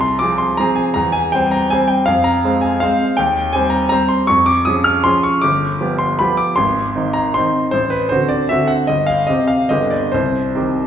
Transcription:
0.00 0.20 C2 medium
0.00 0.57 A#5 medium
0.00 0.20 C6 medium
0.19 0.55 F3 soft
0.19 0.55 C4 soft
0.19 0.55 G#4 soft
0.19 0.39 D6 medium
0.38 0.58 C6 medium
0.57 0.92 F3 soft
0.57 0.93 C4 soft
0.57 0.93 G#4 soft
0.57 0.77 A#5 medium
0.76 0.95 G#5 medium
0.94 1.32 E2 medium
0.94 1.13 A#5 medium
1.12 1.32 G#5 medium
1.32 1.67 G3 soft
1.32 1.68 C4 soft
1.32 1.68 C5 soft
1.32 1.51 G5 medium
1.51 1.70 A#5 medium
1.70 2.04 G3 soft
1.70 2.04 C4 soft
1.70 2.04 C5 soft
1.70 1.88 G#5 medium
1.88 2.06 G5 medium
2.06 2.42 F2 medium
2.06 2.24 F5 medium
2.24 2.62 A#5 medium
2.44 2.78 G#3 soft
2.44 2.78 C4 soft
2.44 2.78 C5 soft
2.61 2.81 G#5 medium
2.80 3.15 G#3 soft
2.80 3.15 C4 soft
2.80 3.15 C5 soft
2.80 3.17 F5 medium
3.17 3.53 D#2 medium
3.17 3.53 G5 medium
3.53 3.88 G3 soft
3.53 3.88 C4 soft
3.53 3.88 C5 soft
3.53 3.71 G#5 medium
3.70 3.88 A#5 medium
3.89 4.25 G3 soft
3.89 4.25 C4 soft
3.89 4.25 C5 soft
3.89 4.09 A#5 medium
4.09 4.28 C6 medium
4.27 4.65 F2 medium
4.27 4.46 C#6 medium
4.46 4.65 D6 medium
4.65 5.01 F3 soft
4.65 5.01 C#4 soft
4.65 5.02 G#4 soft
4.65 4.84 D#6 medium
4.84 5.04 F6 medium
5.04 5.38 F3 soft
5.04 5.39 C#4 soft
5.04 5.39 G#4 soft
5.04 5.23 C6 medium
5.23 5.41 C#6 medium
5.42 5.79 G1 medium
5.42 5.99 D6 medium
5.81 6.16 F3 soft
5.81 6.16 B3 soft
5.81 6.17 G4 soft
5.99 6.19 C6 medium
6.19 6.54 F3 soft
6.19 6.54 B3 soft
6.19 6.54 G4 soft
6.19 6.38 B5 medium
6.37 6.56 D6 medium
6.56 6.94 G#1 medium
6.56 7.14 C6 medium
6.95 7.31 D#3 soft
6.95 7.31 C4 soft
6.95 7.31 D#4 soft
7.13 7.34 A#5 medium
7.34 7.70 D#3 soft
7.34 7.70 C4 soft
7.34 7.71 D#4 soft
7.34 7.73 C6 medium
7.71 8.09 A1 soft
7.71 7.91 C5 medium
7.90 8.10 B4 medium
8.09 8.46 D3 soft
8.09 8.46 C4 soft
8.09 8.46 F#4 soft
8.09 8.29 C5 medium
8.29 8.49 D5 medium
8.49 8.85 D3 soft
8.49 8.86 C4 soft
8.49 8.86 F#4 soft
8.49 8.69 E5 medium
8.68 8.88 F#5 medium
8.87 9.27 G1 soft
8.87 9.07 D#5 medium
9.07 9.27 F5 medium
9.27 9.66 C3 soft
9.27 9.66 C4 soft
9.27 9.66 G4 soft
9.27 9.48 D#5 medium
9.48 9.69 F5 medium
9.69 10.11 G1 soft
9.69 10.09 D3 soft
9.69 10.09 B3 soft
9.69 10.09 G4 soft
9.69 9.91 D#5 medium
9.90 10.12 D5 soft
10.12 10.54 C2 soft
10.12 10.87 C5 medium
10.55 10.87 D#3 soft
10.55 10.87 C4 soft
10.55 10.87 G4 soft

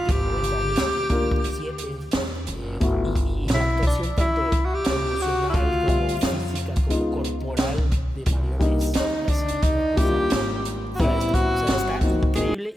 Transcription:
0.00 0.13 F4 medium
0.09 0.74 G1 loud
0.09 2.15 G4 loud
0.09 kick loud
0.09 closed hi-hat medium
0.44 closed hi-hat medium
0.76 1.42 D2 medium
0.76 snare medium
0.76 closed hi-hat medium
1.09 1.36 A#3 medium
1.09 1.37 D4 medium
1.09 1.37 F4 medium
1.09 1.37 A#4 medium
1.09 kick medium
1.09 closed hi-hat medium
1.31 kick medium
1.44 2.10 D2 medium
1.44 closed hi-hat medium
1.78 closed hi-hat medium
2.11 2.46 E2 loud
2.11 snare loud
2.11 closed hi-hat medium
2.47 2.80 F#1 medium
2.47 closed hi-hat medium
2.80 3.50 G1 loud
2.80 3.07 A3 medium
2.80 3.07 B3 medium
2.80 3.08 E4 medium
2.80 3.08 F#4 medium
2.80 kick loud
2.80 closed hi-hat medium
3.15 kick medium
3.15 closed hi-hat medium
3.48 4.02 B1 medium
3.48 snare medium
3.48 closed hi-hat medium
3.54 3.84 E4 medium
3.83 kick medium
3.83 closed hi-hat medium
3.87 4.01 D4 medium
4.03 muted upright bass stroke soft
4.03 closed hi-hat medium
4.18 4.83 C#2 medium
4.18 4.67 E4 medium
4.18 kick medium
4.18 closed hi-hat medium
4.52 kick medium
4.52 closed hi-hat medium
4.65 4.76 F#4 medium
4.74 5.23 G4 loud
4.85 5.51 C#2 medium
4.85 snare loud
4.85 closed hi-hat medium
5.20 5.49 F#4 medium
5.20 open hi-hat soft
5.50 5.56 E4 medium
5.54 6.19 D2 loud
5.54 6.23 F4 loud
5.54 kick loud
5.54 closed hi-hat medium
5.87 6.30 G3 medium
5.87 6.30 C4 medium
5.87 6.31 F4 medium
5.87 6.31 E5 medium
5.87 kick medium
5.87 closed hi-hat medium
6.09 closed hi-hat medium
6.21 6.74 F2 loud
6.21 snare loud
6.21 closed hi-hat medium
6.55 closed hi-hat medium
6.76 muted upright bass stroke soft
6.76 kick medium
6.76 closed hi-hat medium
6.89 7.59 C#2 medium
6.89 7.32 G#3 medium
6.89 7.33 B3 medium
6.89 7.33 D#4 medium
6.89 7.33 F4 medium
6.89 closed hi-hat medium
7.24 closed hi-hat medium
7.57 8.11 B1 medium
7.57 snare loud
7.57 closed hi-hat loud
7.78 kick medium
7.92 kick medium
7.92 closed hi-hat medium
8.14 muted upright bass stroke soft
8.26 8.92 C2 loud
8.26 kick loud
8.26 closed hi-hat medium
8.59 8.86 G3 medium
8.59 8.87 A#3 medium
8.59 8.87 D4 medium
8.59 8.87 D#4 medium
8.59 kick medium
8.59 closed hi-hat medium
8.81 closed hi-hat medium
8.94 9.47 D2 medium
8.94 9.31 D#4 medium
8.94 snare loud
8.94 closed hi-hat loud
9.28 9.65 D4 medium
9.28 kick medium
9.28 closed hi-hat medium
9.48 muted upright bass stroke soft
9.48 closed hi-hat medium
9.63 10.28 D#2 medium
9.63 9.99 D#4 medium
9.63 kick medium
9.63 closed hi-hat medium
9.96 10.93 G3 medium
9.96 10.94 A#3 medium
9.96 10.94 D4 medium
9.96 10.06 E4 medium
9.96 10.66 G4 loud
9.96 kick loud
9.96 closed hi-hat medium
10.05 10.98 F4 medium
10.30 10.96 G#1 medium
10.30 snare loud
10.30 closed hi-hat loud
10.65 closed hi-hat medium
10.95 11.96 G3 medium
10.95 11.02 F#4 medium
10.99 11.65 A1 loud
10.99 11.96 B3 medium
10.99 11.97 C4 medium
10.99 11.36 E4 loud
10.99 11.97 E4 medium
10.99 kick loud
10.99 closed hi-hat medium
11.21 closed hi-hat soft
11.34 12.02 F#4 loud
11.34 kick medium
11.34 closed hi-hat medium
11.67 12.20 G1 medium
11.67 snare loud
11.67 closed hi-hat medium
12.01 12.27 F#3 medium
12.01 12.28 A#3 medium
12.01 12.28 C4 medium
12.01 12.29 D#4 medium
12.01 kick medium
12.01 closed hi-hat medium
12.23 muted upright bass stroke soft
12.23 kick medium
12.35 12.54 G#1 loud
12.35 12.54 F#3 medium
12.35 12.54 A#3 medium
12.35 12.54 C4 medium
12.35 12.54 D#4 medium
12.35 12.54 G#4 loud
12.35 closed hi-hat medium

